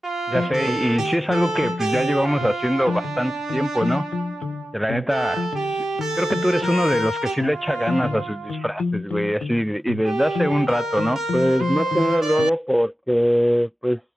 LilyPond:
<<
  \new Staff \with { instrumentName = "Trumpet" } { \time 4/4 \key c \dorian \tempo 4 = 96 f'8. a'8. g'8 a'8. g'8. f'8~ | f'8 d'2. r8 | a'8. g'8. a'4 bes'4 g'16 f'16~ | f'4.~ f'16 r2 r16 |
g'4 bes'8. bes'8. c''4 d''8 | }
  \new Staff \with { instrumentName = "Clean electric guitar" } { \clef bass \time 4/4 \key c \dorian r8 f16 d8 r16 ees8 f8 f8 ees8 r16 c16 | r8 f16 d8 r16 ees8 f8 f8 d8 r16 c16 | r8 f16 d8 r16 ees8 f8 f8 ees8 r16 c16 | r8 f16 d8 r16 ees8 f8 f8 d8 r16 c16 |
r8 f16 d8 r16 ees8 f8 f8 ees8 r16 c16 | }
>>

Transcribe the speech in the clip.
Ya sé, y, y sí es algo que pues ya llevamos haciendo bastante tiempo, ¿no? Que la neta, sí, creo que tú eres uno de los que sí le echa ganas a sus disfraces, güey, así, y desde hace un rato, ¿no? Pues más que nada lo hago porque pues